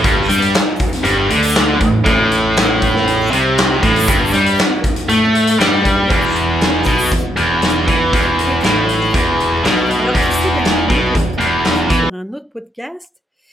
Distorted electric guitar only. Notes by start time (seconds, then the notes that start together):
0.03 G2
0.28 G3
1.04 G2
1.29 D3
1.81 A2
2.04 A2
3.31 C3
3.83 A2
4.08 G2
4.33 G3
5.09 A3
5.59 G3
6.10 E2
6.86 B2
7.11 E2
7.36 E2
7.87 E3
8.12 E2
8.63 A2
9.13 E2
9.63 B2
10.13 E2
10.88 B2
11.14 E2
11.38 E2
11.88 E3